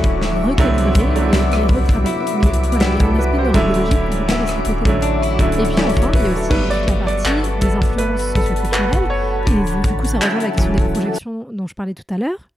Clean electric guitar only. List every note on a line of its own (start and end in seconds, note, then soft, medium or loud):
0.00 0.58 D3 medium
0.00 1.32 F#3 medium
0.00 0.67 C#4 medium
0.00 0.58 E4 medium
0.00 0.39 A4 medium
0.58 3.54 C3 medium
0.58 1.33 E4 medium
0.95 1.32 B3 medium
1.32 2.43 F#3 medium
1.32 2.79 B3 medium
1.32 2.06 E4 medium
2.06 2.81 E4 medium
2.43 2.79 F#3 medium
2.80 4.28 F#3 medium
2.80 3.63 B3 medium
2.80 3.54 E4 medium
3.54 7.04 D3 medium
3.54 4.28 E4 medium
3.91 4.28 C#4 medium
4.28 5.39 F#3 medium
4.28 5.76 C#4 medium
4.28 5.02 E4 medium
5.03 5.22 D4 medium
5.22 5.76 E4 medium
5.40 5.76 F#3 medium
5.77 6.50 F#3 medium
5.77 6.59 C#4 medium
5.77 6.59 E4 medium
6.50 9.47 G3 medium
7.25 7.61 B3 medium
7.25 8.72 F#4 medium
7.25 10.76 A4 medium
7.62 9.55 B3 medium
8.73 10.22 F#4 medium
9.47 11.19 D3 medium
10.21 10.57 F#3 medium
10.21 11.19 C#4 medium
10.21 11.19 E4 medium
10.58 11.19 F#3 medium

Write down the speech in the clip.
recalibrer et, retravailler. Mais voilà, il y a un aspect neurobiologique qu'on peut pas laisser de côté non plus. Et puis enfin, il y a aussi toute la partie des influences socioculturelles. Et du coup, ça rejoint la question des projections dont je parlais tout à l'heure,